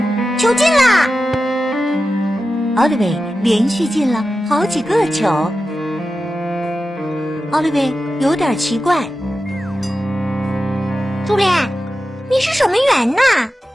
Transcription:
0, 0, Header, 1, 2, 480
1, 0, Start_track
1, 0, Key_signature, -3, "minor"
1, 0, Tempo, 869565
1, 1070, Time_signature, 3, 2, 24, 8
1, 1070, Tempo, 916031
1, 1550, Tempo, 998336
1, 2510, Tempo, 1127820
1, 2990, Tempo, 1369863
1, 3470, Tempo, 1869159
1, 3950, Tempo, 1546392
1, 5232, End_track
2, 0, Start_track
2, 0, Title_t, "Cello"
2, 0, Program_c, 0, 42
2, 0, Note_on_c, 0, 56, 68
2, 102, Note_on_c, 0, 59, 77
2, 107, Note_off_c, 0, 56, 0
2, 580, Note_on_c, 0, 60, 66
2, 586, Note_off_c, 0, 59, 0
2, 946, Note_off_c, 0, 60, 0
2, 950, Note_on_c, 0, 62, 60
2, 1067, Note_on_c, 0, 55, 58
2, 1070, Note_off_c, 0, 62, 0
2, 1302, Note_on_c, 0, 58, 63
2, 1303, Note_off_c, 0, 55, 0
2, 1549, Note_off_c, 0, 58, 0
2, 1556, Note_on_c, 0, 56, 58
2, 1669, Note_off_c, 0, 56, 0
2, 1676, Note_on_c, 0, 53, 53
2, 1788, Note_off_c, 0, 53, 0
2, 1789, Note_on_c, 0, 55, 58
2, 2018, Note_off_c, 0, 55, 0
2, 2029, Note_on_c, 0, 56, 57
2, 2390, Note_off_c, 0, 56, 0
2, 2395, Note_on_c, 0, 53, 47
2, 2515, Note_off_c, 0, 53, 0
2, 2515, Note_on_c, 0, 51, 55
2, 2739, Note_off_c, 0, 51, 0
2, 2746, Note_on_c, 0, 55, 49
2, 2865, Note_off_c, 0, 55, 0
2, 2868, Note_on_c, 0, 51, 47
2, 2990, Note_off_c, 0, 51, 0
2, 2990, Note_on_c, 0, 53, 53
2, 3339, Note_off_c, 0, 53, 0
2, 3339, Note_on_c, 0, 51, 42
2, 3470, Note_off_c, 0, 51, 0
2, 3473, Note_on_c, 0, 50, 48
2, 3947, Note_on_c, 0, 36, 46
2, 3952, Note_off_c, 0, 50, 0
2, 4036, Note_off_c, 0, 36, 0
2, 4036, Note_on_c, 0, 43, 44
2, 4036, Note_on_c, 0, 48, 47
2, 4955, Note_off_c, 0, 48, 0
2, 4980, Note_off_c, 0, 43, 0
2, 5232, End_track
0, 0, End_of_file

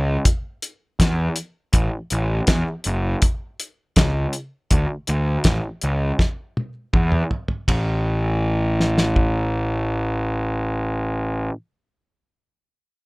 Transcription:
0, 0, Header, 1, 3, 480
1, 0, Start_track
1, 0, Tempo, 743494
1, 1118, Time_signature, 4, 2, 24, 8
1, 8426, End_track
2, 0, Start_track
2, 0, Title_t, "Picked electric bass"
2, 0, Program_c, 0, 34
2, 0, Note_on_c, 0, 37, 76
2, 106, Note_off_c, 0, 37, 0
2, 643, Note_on_c, 0, 40, 74
2, 825, Note_off_c, 0, 40, 0
2, 1120, Note_on_c, 0, 33, 76
2, 1211, Note_off_c, 0, 33, 0
2, 1368, Note_on_c, 0, 33, 78
2, 1547, Note_off_c, 0, 33, 0
2, 1602, Note_on_c, 0, 40, 92
2, 1692, Note_off_c, 0, 40, 0
2, 1848, Note_on_c, 0, 30, 74
2, 2027, Note_off_c, 0, 30, 0
2, 2565, Note_on_c, 0, 37, 76
2, 2745, Note_off_c, 0, 37, 0
2, 3044, Note_on_c, 0, 38, 71
2, 3133, Note_off_c, 0, 38, 0
2, 3285, Note_on_c, 0, 38, 74
2, 3465, Note_off_c, 0, 38, 0
2, 3523, Note_on_c, 0, 33, 87
2, 3612, Note_off_c, 0, 33, 0
2, 3768, Note_on_c, 0, 37, 72
2, 3947, Note_off_c, 0, 37, 0
2, 4480, Note_on_c, 0, 40, 64
2, 4662, Note_off_c, 0, 40, 0
2, 4962, Note_on_c, 0, 33, 71
2, 7417, Note_off_c, 0, 33, 0
2, 8426, End_track
3, 0, Start_track
3, 0, Title_t, "Drums"
3, 163, Note_on_c, 9, 42, 81
3, 164, Note_on_c, 9, 36, 95
3, 227, Note_off_c, 9, 42, 0
3, 229, Note_off_c, 9, 36, 0
3, 403, Note_on_c, 9, 42, 50
3, 467, Note_off_c, 9, 42, 0
3, 644, Note_on_c, 9, 36, 103
3, 645, Note_on_c, 9, 42, 79
3, 652, Note_on_c, 9, 38, 92
3, 709, Note_off_c, 9, 36, 0
3, 709, Note_off_c, 9, 42, 0
3, 717, Note_off_c, 9, 38, 0
3, 876, Note_on_c, 9, 42, 56
3, 941, Note_off_c, 9, 42, 0
3, 1117, Note_on_c, 9, 42, 76
3, 1121, Note_on_c, 9, 36, 86
3, 1181, Note_off_c, 9, 42, 0
3, 1185, Note_off_c, 9, 36, 0
3, 1358, Note_on_c, 9, 42, 50
3, 1422, Note_off_c, 9, 42, 0
3, 1595, Note_on_c, 9, 42, 67
3, 1600, Note_on_c, 9, 36, 86
3, 1602, Note_on_c, 9, 38, 103
3, 1659, Note_off_c, 9, 42, 0
3, 1665, Note_off_c, 9, 36, 0
3, 1666, Note_off_c, 9, 38, 0
3, 1834, Note_on_c, 9, 42, 53
3, 1898, Note_off_c, 9, 42, 0
3, 2077, Note_on_c, 9, 42, 69
3, 2082, Note_on_c, 9, 36, 95
3, 2142, Note_off_c, 9, 42, 0
3, 2146, Note_off_c, 9, 36, 0
3, 2321, Note_on_c, 9, 42, 51
3, 2386, Note_off_c, 9, 42, 0
3, 2557, Note_on_c, 9, 42, 64
3, 2561, Note_on_c, 9, 36, 96
3, 2564, Note_on_c, 9, 38, 103
3, 2622, Note_off_c, 9, 42, 0
3, 2626, Note_off_c, 9, 36, 0
3, 2629, Note_off_c, 9, 38, 0
3, 2795, Note_on_c, 9, 42, 47
3, 2859, Note_off_c, 9, 42, 0
3, 3038, Note_on_c, 9, 42, 69
3, 3041, Note_on_c, 9, 36, 82
3, 3103, Note_off_c, 9, 42, 0
3, 3106, Note_off_c, 9, 36, 0
3, 3275, Note_on_c, 9, 42, 44
3, 3340, Note_off_c, 9, 42, 0
3, 3512, Note_on_c, 9, 42, 70
3, 3518, Note_on_c, 9, 36, 93
3, 3519, Note_on_c, 9, 38, 87
3, 3576, Note_off_c, 9, 42, 0
3, 3583, Note_off_c, 9, 36, 0
3, 3583, Note_off_c, 9, 38, 0
3, 3754, Note_on_c, 9, 42, 49
3, 3819, Note_off_c, 9, 42, 0
3, 3997, Note_on_c, 9, 36, 81
3, 4001, Note_on_c, 9, 38, 44
3, 4062, Note_off_c, 9, 36, 0
3, 4066, Note_off_c, 9, 38, 0
3, 4242, Note_on_c, 9, 48, 52
3, 4306, Note_off_c, 9, 48, 0
3, 4476, Note_on_c, 9, 47, 59
3, 4478, Note_on_c, 9, 36, 91
3, 4541, Note_off_c, 9, 47, 0
3, 4543, Note_off_c, 9, 36, 0
3, 4595, Note_on_c, 9, 45, 56
3, 4660, Note_off_c, 9, 45, 0
3, 4718, Note_on_c, 9, 43, 63
3, 4782, Note_off_c, 9, 43, 0
3, 4832, Note_on_c, 9, 43, 61
3, 4896, Note_off_c, 9, 43, 0
3, 4958, Note_on_c, 9, 36, 59
3, 4961, Note_on_c, 9, 51, 70
3, 5022, Note_off_c, 9, 36, 0
3, 5026, Note_off_c, 9, 51, 0
3, 5683, Note_on_c, 9, 38, 41
3, 5747, Note_off_c, 9, 38, 0
3, 5796, Note_on_c, 9, 38, 57
3, 5860, Note_off_c, 9, 38, 0
3, 5915, Note_on_c, 9, 36, 69
3, 5980, Note_off_c, 9, 36, 0
3, 8426, End_track
0, 0, End_of_file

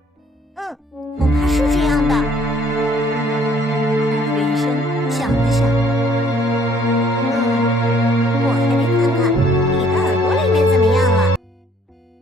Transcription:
0, 0, Header, 1, 8, 480
1, 0, Start_track
1, 0, Key_signature, -1, "minor"
1, 0, Tempo, 517241
1, 1108, Time_signature, 4, 2, 24, 8
1, 3013, Tempo, 508044
1, 10676, End_track
2, 0, Start_track
2, 0, Title_t, "Violin section"
2, 0, Program_c, 0, 48
2, 1114, Note_on_c, 0, 77, 40
2, 4906, Note_off_c, 0, 77, 0
2, 4949, Note_on_c, 0, 77, 43
2, 8746, Note_off_c, 0, 77, 0
2, 8782, Note_on_c, 0, 81, 55
2, 10676, Note_off_c, 0, 81, 0
2, 10676, End_track
3, 0, Start_track
3, 0, Title_t, "Violin section"
3, 0, Program_c, 1, 48
3, 1112, Note_on_c, 1, 69, 37
3, 4905, Note_off_c, 1, 69, 0
3, 4935, Note_on_c, 1, 73, 39
3, 8739, Note_off_c, 1, 73, 0
3, 8789, Note_on_c, 1, 73, 54
3, 10676, Note_off_c, 1, 73, 0
3, 10676, End_track
4, 0, Start_track
4, 0, Title_t, "Viola section"
4, 0, Program_c, 2, 48
4, 1103, Note_on_c, 2, 69, 35
4, 4901, Note_off_c, 2, 69, 0
4, 4941, Note_on_c, 2, 70, 41
4, 8779, Note_off_c, 2, 70, 0
4, 8789, Note_on_c, 2, 69, 49
4, 10676, Note_off_c, 2, 69, 0
4, 10676, End_track
5, 0, Start_track
5, 0, Title_t, "French horn section"
5, 0, Program_c, 3, 60
5, 860, Note_on_c, 3, 61, 42
5, 1088, Note_off_c, 3, 61, 0
5, 1105, Note_on_c, 3, 62, 53
5, 2043, Note_off_c, 3, 62, 0
5, 2061, Note_on_c, 3, 57, 48
5, 2522, Note_off_c, 3, 57, 0
5, 2533, Note_on_c, 3, 57, 51
5, 2885, Note_off_c, 3, 57, 0
5, 2894, Note_on_c, 3, 58, 47
5, 2995, Note_on_c, 3, 57, 48
5, 3013, Note_off_c, 3, 58, 0
5, 3468, Note_off_c, 3, 57, 0
5, 3479, Note_on_c, 3, 57, 52
5, 3959, Note_off_c, 3, 57, 0
5, 3968, Note_on_c, 3, 62, 56
5, 4444, Note_off_c, 3, 62, 0
5, 4458, Note_on_c, 3, 65, 56
5, 4700, Note_off_c, 3, 65, 0
5, 4702, Note_on_c, 3, 60, 50
5, 4937, Note_on_c, 3, 61, 45
5, 4942, Note_off_c, 3, 60, 0
5, 5899, Note_on_c, 3, 58, 53
5, 5903, Note_off_c, 3, 61, 0
5, 6373, Note_off_c, 3, 58, 0
5, 6384, Note_on_c, 3, 58, 56
5, 6738, Note_off_c, 3, 58, 0
5, 6753, Note_on_c, 3, 60, 55
5, 6867, Note_on_c, 3, 58, 61
5, 6869, Note_off_c, 3, 60, 0
5, 7199, Note_off_c, 3, 58, 0
5, 7337, Note_on_c, 3, 58, 62
5, 7808, Note_off_c, 3, 58, 0
5, 7813, Note_on_c, 3, 61, 59
5, 8286, Note_off_c, 3, 61, 0
5, 8303, Note_on_c, 3, 65, 67
5, 8532, Note_on_c, 3, 64, 59
5, 8541, Note_off_c, 3, 65, 0
5, 8774, Note_on_c, 3, 66, 64
5, 8775, Note_off_c, 3, 64, 0
5, 9734, Note_on_c, 3, 69, 75
5, 9735, Note_off_c, 3, 66, 0
5, 10210, Note_on_c, 3, 71, 81
5, 10214, Note_off_c, 3, 69, 0
5, 10676, Note_off_c, 3, 71, 0
5, 10676, End_track
6, 0, Start_track
6, 0, Title_t, "Cello section"
6, 0, Program_c, 4, 48
6, 1113, Note_on_c, 4, 50, 38
6, 4905, Note_off_c, 4, 50, 0
6, 4946, Note_on_c, 4, 46, 42
6, 8782, Note_off_c, 4, 46, 0
6, 8786, Note_on_c, 4, 42, 48
6, 10676, Note_off_c, 4, 42, 0
6, 10676, End_track
7, 0, Start_track
7, 0, Title_t, "Double bass section"
7, 0, Program_c, 5, 48
7, 1106, Note_on_c, 5, 38, 39
7, 1553, Note_off_c, 5, 38, 0
7, 4944, Note_on_c, 5, 34, 44
7, 5391, Note_off_c, 5, 34, 0
7, 8790, Note_on_c, 5, 30, 51
7, 9231, Note_off_c, 5, 30, 0
7, 10676, End_track
8, 0, Start_track
8, 0, Title_t, "Sub drop"
8, 0, Program_c, 6, 103
8, 1108, Note_on_c, 6, 60, 39
8, 3014, Note_off_c, 6, 60, 0
8, 10676, End_track
0, 0, End_of_file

